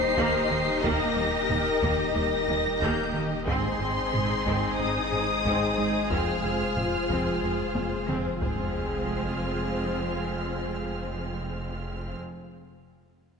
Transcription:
Already playing: D#1 A#3 D#4 G4 C5 D#5 C7
0.17 D#2 D#3 A#3, taiko
0.50 D#2 D#3 A#3
0.83 D#2 D#3 A#3 A#4 A#6, taiko
1.16 D#2 G3 A#3
1.49 D#2 A#3 D#4, taiko low-mid
1.82 D#2 D#3 A#3, taiko
2.15 D#2 G3 A#3 A#4 A#6
2.48 D#2 G3 A#3
2.80 D#2 D#3 A#3 G4 G6, taiko
3.14 D#2 D#3 A#3
3.47 G#1 G#2 G#3 C4 D#4 G#4 C5 D#5 C6, taiko
3.80 G#1 G#2 C4
4.13 G#1 G#2 C4 G#4, taiko low-mid
4.46 G#1 G#2 G#3 C4, taiko
4.79 G#1 G#2 C4 D#4 D#6
5.12 G#1 G#2 C4
5.45 G#1 G#2 G#3 C4, taiko
5.78 G#1 G#2 G#3 C4 D#4
6.10 F1 F2 F3 C4 F4 C5 F6, taiko
6.44 F1 F2 G#3 C4
6.77 F1 F2 C4 F4, taiko low-mid
7.09 F1 F2 F3 C4, taiko
7.43 F1 F2 G#3 C4
7.75 F1 F2 G#3 C4, taiko high
8.09 F1 F2 F3 C4, taiko mid
8.42 F1 F2 G#3 C4 F4 G#4 C5 F6, taiko, sub drop

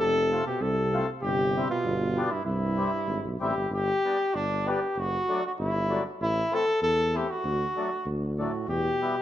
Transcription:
Already playing: C3
0.00 F1 A4
0.31 A3 C4 F4
0.45 B2 G4
0.60 C2 C3 A4
0.93 A3 C4 F4
1.22 G1 C3 G4
1.57 G3 C4 E4
1.69 B2 F4
1.84 G1
2.17 G3 B3 D4
2.31 G2 E4
2.45 C2 G2 E4
2.78 G3 C4 E4
3.07 G#1
3.25 B1
3.40 A1 G3 C4 E4 G4
3.56 G1
3.71 G1 G4
4.04 G3 B3 D4
4.35 G1 D4
4.66 G3 B3 D4 G4
4.96 F#1 F#4
5.28 F#3 A3 D4
5.46 F#4
5.59 G1 E4
5.89 F#3 A3 D4
6.21 A1 E4
6.51 E3 A3 C4 A4
6.82 E2 A4
7.14 E3 A3 C4 G4
7.30 F#4
7.44 D2
7.76 F#3 A3 D4
8.05 D2
8.38 A2 F#3 A3 D4 F#4
8.68 E2 B2 G4
9.01 G3 B3 E4

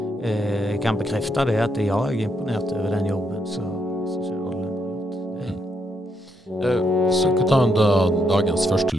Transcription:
Already playing: A2 F#3 C#4 F#4
0.17 B2 F#3 D4 G#4
1.18 C#3 F3 C#4
1.69 G#3
2.21 F#3 A3 C#4 G#4
3.28 A3 C#4 F#4
6.47 F#2 F#3 A4 C#5
7.49 G#3
8.49 A3 F#4 A4

